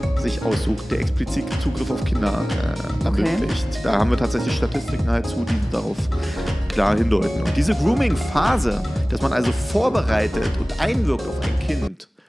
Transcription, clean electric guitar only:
X:1
M:4/4
L:1/16
Q:"Swing 16ths" 1/4=121
K:Bbm
V:1 name="Clean electric guitar"
d2 A6 z8 | z2 B4 B4 c4 e2- | e6 f e4 z4 z | z2 A2 B2 c4 d2 e2 f2 |
f2 g6 z8 | z2 B4 B4 c4 e2 |]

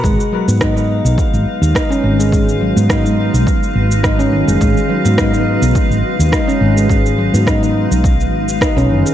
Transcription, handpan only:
X:1
M:4/4
L:1/16
Q:"Swing 16ths" 1/4=105
K:G#dor
V:1 name="Handpan"
G,2 F, B, D D4 z3 D C D, G, | G,2 F, B, D D4 z3 D C D, G, | G,2 F, B, D D4 z3 D C D, G, | G,2 F, B, D D4 z3 D C D, G, |]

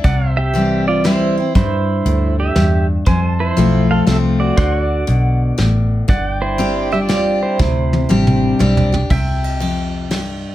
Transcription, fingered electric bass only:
X:1
M:3/4
L:1/8
Q:"Swing" 1/4=119
K:C
V:1 name="Fingered electric bass" clef=bass
C,,6 | G,,2 D,,2 E,,2 | F,,2 B,,,2 C,,2 | D,,2 B,,,2 A,,,2 |
G,,,6 | D,,2 A,,,2 B,,,2 | C,,6 |]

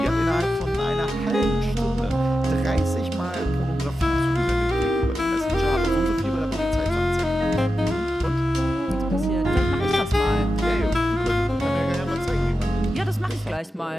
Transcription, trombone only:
X:1
M:4/4
L:1/8
Q:"Swing" 1/4=177
K:Cphr
V:1 name="Trombone"
z8 | z A, B, B, C3 C- | C3 z4 z | z8 |
z8 | z8 | z2 C D C D E2 | z8 |
z8 | z8 |]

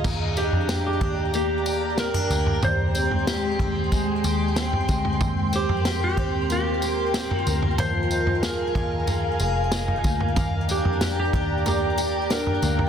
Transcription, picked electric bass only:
X:1
M:4/4
L:1/16
Q:1/4=93
K:Eb
V:1 name="Picked electric bass" clef=bass
E,,3 F,,3 E,,8 D,,2 | E,,6 E,,4 E,,4 D,,2 | E,,3 F,,3 E,,8 D,,2 | E,,6 E,,4 F,,,4 D,,2 |
E,,3 F,,3 E,,8 D,,2 |]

